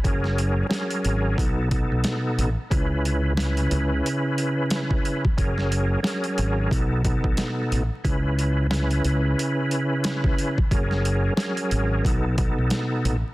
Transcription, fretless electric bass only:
X:1
M:4/4
L:1/16
Q:"Swing 16ths" 1/4=90
K:C#m
V:1 name="Fretless electric bass" clef=bass
F,,,4 z2 G,,,2 B,,,3 B,,, z2 A,,, z | C,,6 C,,2 z8 | F,,,4 z2 G,,,2 B,,,3 B,,, z2 A,,, z | C,,6 C,,2 z8 |
F,,,4 z2 G,,,2 B,,,3 B,,, z2 A,,, z |]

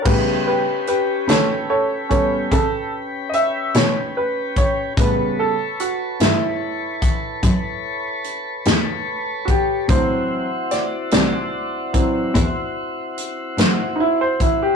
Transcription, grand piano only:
X:1
M:12/8
L:1/16
Q:3/8=49
K:Amix
V:1 name="Grand piano"
[G_B=B]2 [GB]2 [GB]2 [Ac]2 [Ac]2 [Ac]2 A2 z2 [^de]2 c2 B2 c2 | B2 A2 F2 E12 z4 [FG]2 | =c4 d2 d12 z2 [^DE] c E G |]
V:2 name="Grand piano" clef=bass
[C,G,B,]2 z8 [G,B,C]2 z12 | [C,G,B,]2 z16 z6 | [E,F,=C]2 z8 [E,F,C]2 z12 |]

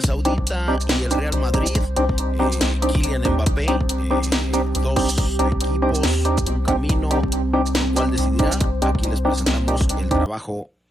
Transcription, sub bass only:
X:1
M:4/4
L:1/8
Q:"Swing 16ths" 1/4=140
K:Cm
V:1 name="Sub bass" clef=bass
C,,6 C,,2- | C,, C,,3 C,,3 E,, | C,,6 C,,2- | C,, C,,3 E,,2 C,,2 |
C,,6 C,,2- | C,, C,,3 C,,3 E,, |]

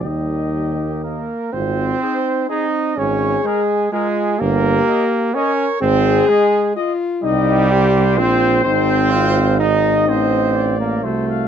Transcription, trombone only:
X:1
M:3/4
L:1/8
Q:1/4=126
K:Eb
V:1 name="Trombone"
G,2 G, B, B,2 | [K:Ab] C4 E2 | D2 A,2 A,2 | B,4 D2 |
C2 A,2 z2 | [K:Ablyd] G,4 C2 | C4 E2 | C3 B, =A,2 |]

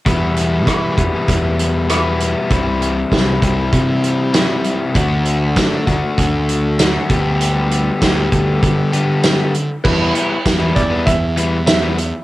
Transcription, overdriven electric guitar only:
X:1
M:4/4
L:1/16
Q:1/4=98
K:Em
V:1 name="Overdriven electric guitar" clef=bass
[E,,B,,E,G,B,E]6 [E,,B,,E,G,B,E]6 [E,,B,,E,G,B,E]4 | [C,E,G,CE]6 [C,E,G,CE]6 [C,E,G,CE]4 | [D,A,DF]6 [D,A,DF]6 [D,A,DF]2 [D,G,B,G]2- | [D,G,B,G]4 [D,G,B,G]6 [D,G,B,G]4 z2 |
[E,G,B,E] [E,G,B,E] [E,G,B,E] z2 [E,G,B,E] z [E,G,B,E] z2 [E,G,B,E] z2 [E,G,B,E] z2 |]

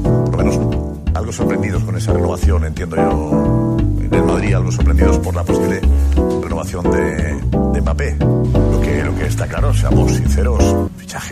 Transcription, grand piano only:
X:1
M:4/4
L:1/8
Q:"Swing" 1/4=176
K:Bm
V:1 name="Grand piano"
[E,A,DF] z [E,A,DF]3 z3 | [E,A,DF] z3 [G,=C=FA] z3 | z [E,A,DG] z [E,A,DE]3 z2 | [F,B,E^G] z4 [^E,^A,^D^A] z2 |
[F,B,EA] z3 [F,B,EF] z3 | [F,B,EA] z3 [E,A,DG] z3 | [E,A,DF] z [E,A,DF]3 z3 | z2 [^D,^G,CF] z3 [G,B,=D^E] z |]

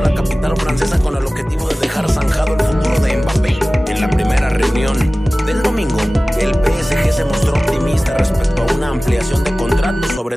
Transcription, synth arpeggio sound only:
X:1
M:4/4
L:1/16
Q:1/4=118
K:G#m
V:1 name="Synth arpeggio sound" clef=bass
E, E, B,, E, E,, B,, =G, E, z8 | G, G, D, G, G,, D, B, G, G, D, G, G,, D, B, G, G, | D, G, G,, D, B, G, G, D, G, G,, D, B, G, G, D, G, | E,, B,, =G, E, E, B,, E, E,, B,, G, E, E, B,, E, E,, B,, |
=G, E, E, B,, E, E,, B,, G, E, E, F, E E, G, E, B, |]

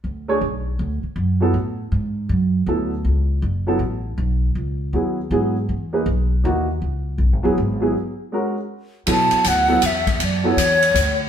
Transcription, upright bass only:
X:1
M:3/4
L:1/8
Q:"Swing" 1/4=160
K:Bdor
V:1 name="Upright bass" clef=bass
D,,2 B,,,2 D,, z | F,,2 A,,2 G,,2 | F,,2 D,,2 C,,2 | F,,,2 A,,,2 B,,,2 |
C,,2 ^D,,2 G,,2 | E,,2 B,,,2 ^D,,2 | C,,2 (3B,,, G,,, E,,, G,,,2 | z6 |
B,, z D,,2 E,,2 | F,,2 E,,2 D,,2 |]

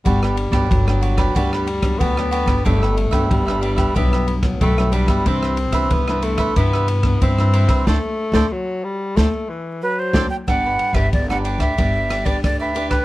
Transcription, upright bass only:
X:1
M:4/4
L:1/16
Q:1/4=92
K:G
V:1 name="Upright bass" clef=bass
G,,,3 G,,, G,,,4 D,,4 D,,3 G,,, | G,,,3 G,,, G,,,4 B,,,4 B,,,3 G,,, | C,,3 C,, C,,4 G,,4 G,,3 C,, | D,, z2 D,, z4 D,, z4 z D,, z |
G,,,2 z G,,, G,,,3 D,, G,,,4 D,,4 |]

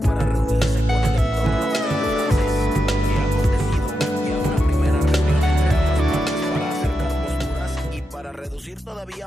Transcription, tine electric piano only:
X:1
M:4/4
L:1/8
Q:"Swing 16ths" 1/4=106
K:Amix
V:1 name="Tine electric piano"
[A,CEB^g]4- [A,CEBg] [A,CEBg]2 [A,DF=GA] | [G,A,DBf]6 [G,A,DBf]2 | [A,DEFc']4- [A,DEFc'] [A,DEFc']2 [A,DEFB] | [DE]6 z2 |]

